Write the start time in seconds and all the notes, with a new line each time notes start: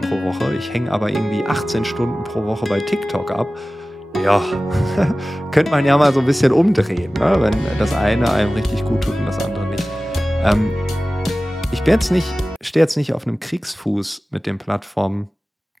Already playing: F#1 F#2 F#3 A#4 C#5
0.03 C#4
0.40 E4
1.14 F#3 C#4 G#4
1.51 E2 F#3 E4 G#4
2.66 G#4
4.14 F#3 E4 F#4 G#4
4.51 F#1 F#2 F#3 C#4 A#4
5.66 E4
6.03 F#4, snare
6.40 high tom
6.78 mid tom
6.97 mid tom
7.14 F#3 C#4 G#4 A#4, floor tom
7.34 floor tom
7.51 C#2 C#3 G3 E4 F#4 C#5 E5 C#6, kick, crash
7.84 F#4
7.91 E4, closed hi-hat
8.26 snare, closed hi-hat
8.31 F#4
8.64 G1 C#4, kick, closed hi-hat
9.02 E4, kick, closed hi-hat
9.39 G3 C#4 E4 C#5, closed hi-hat
9.77 B1 D4 E4, snare, closed hi-hat
10.15 E1 C#4 C#5, closed hi-hat
10.51 F#1 F#2 F#3 E4 A#4 F#5, kick, closed hi-hat
10.89 E4 F#4, closed hi-hat
11.25 F#4 A#4, snare, closed hi-hat
11.63 C#2 A#3, kick, closed hi-hat
12.01 D4 F#4, kick, closed hi-hat
12.20 E4
12.38 F#3 A#3 E4 F#4, kick, closed hi-hat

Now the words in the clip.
pro Woche. Ich hänge aber irgendwie 18 Stunden pro Woche bei TikTok ab. Ja, könnte man ja mal so ein bisschen umdrehen, ne? wenn das eine einem richtig gut tut und das andere nicht. Ähm, ich bin jetzt nicht, stehe jetzt nicht auf einem Kriegsfuß mit den Plattformen,